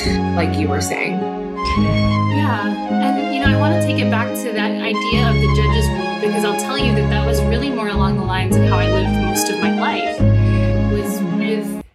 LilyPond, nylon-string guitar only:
\new Staff \with { instrumentName = "Nylon-string guitar" } { \time 3/4 \key des \major \tempo 4 = 107 <ges des' ges' aes'>4 <ges des' ges' aes'>8 <des' ges' aes'>8 <ges des' ges' aes'>4 | <aes, ees aes c' ees' aes'>4 <aes c' ees' aes'>8 <aes c' ees' aes'>8 <aes c' ees' aes'>8 <aes c' ees' aes'>8 | <aes, ees aes c' ees' aes'>4 <aes c' ees' aes'>8 <aes c' ees' aes'>8 <aes c' ees' aes'>8 <aes c' ees' aes'>8 | <des f aes f' aes'>4 <f aes f' aes'>4 <f aes f' aes'>8 <aes f' aes'>8 |
<des f aes f' aes'>4 <f aes f' aes'>4 <f aes f' aes'>8 <aes f' aes'>8 | \key des \lydian <aes bes ees' aes'>4 <aes bes ees' aes'>8 <bes ees' aes'>8 <aes bes ees' aes'>8 <bes ees' aes'>8 | <aes, des f aes des' f'>4 <f aes des' f'>8 <f aes des' f'>8 <f aes des' f'>4 | }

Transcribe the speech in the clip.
like you were saying. Yeah. And, you know, I want to take it back to that idea of the judge's rule because I'll tell you that that was really more along the lines of how I lived most of my life was mm-hmm. with